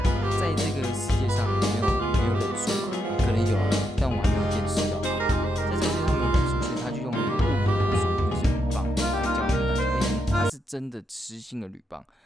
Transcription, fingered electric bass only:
X:1
M:4/4
L:1/16
Q:"Swing 16ths" 1/4=114
K:Cm
V:1 name="Fingered electric bass" clef=bass
G,,,8 G,,,6 D,,2 | G,,2 z6 G,,,4- G,,, z F,,,2 | F,,,8 F,,,6 C,,2 | C,,2 z6 G,,,4 F,,2 D,,2 |
C,,8 C,,6 G,,2 |]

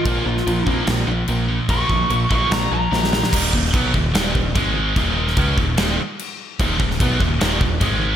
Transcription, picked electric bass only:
X:1
M:4/4
L:1/8
Q:1/4=147
K:Bbm
V:1 name="Picked electric bass" clef=bass
B,,, B,,, B,,, B,,, B,,, B,,, B,,,2 | B,,, B,,, B,,, B,,, B,,, B,,, B,,,2 | [K:Ebm] E,,, E,,, C,, E,,, E,,, E,,, A,,,2 | E,,,2 D,, E,,, E,,, z3 |
E,,, E,,, C,, E,,, E,,, E,,, A,,,2 |]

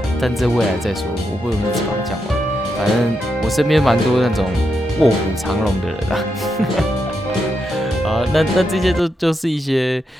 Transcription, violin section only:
X:1
M:4/4
L:1/8
Q:"Swing" 1/4=107
K:Fdor
V:1 name="Violin section"
[EBg]4 [CAf]4 | [Ecg]4 [Fca]4 | [EBg]4 [CAf]4 | [Ecg]4 [Fca]4 |]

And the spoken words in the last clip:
但这未来再说，我不能一直把它讲完。反正我身边蛮多那种卧虎藏龙的人啊。好，那那这些都就是一些